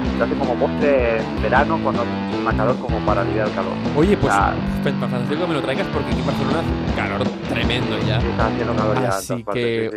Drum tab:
CC |--------|--------|--------|--------|
RD |--------|--------|--------|--------|
HH |o-o-o-o-|o-o-o-o-|o-o-o-o-|--------|
SD |o-o-o-o-|o-o-o-o-|o-o-o-o-|------o-|
FT |--------|--------|--------|-------o|
BD |o----o-o|o----o-o|o----o-o|--------|

CC |x-------|--------|
RD |-xxxxxxx|xxxxxxxx|
HH |--------|--------|
SD |o-o-o-o-|o-o-o-o-|
FT |--------|--------|
BD |o--oo---|o--oo---|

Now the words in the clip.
lo hacen como postre en verano, cuando hace muchísima calor, como para aliviar el calor. Oye, pues, O sea- pues, fan- fantástico que me lo traigas porque aquí en Barcelona hace un calor tremendo ya. Sí, está haciendo calor ya. Así partes, que, sí, sí.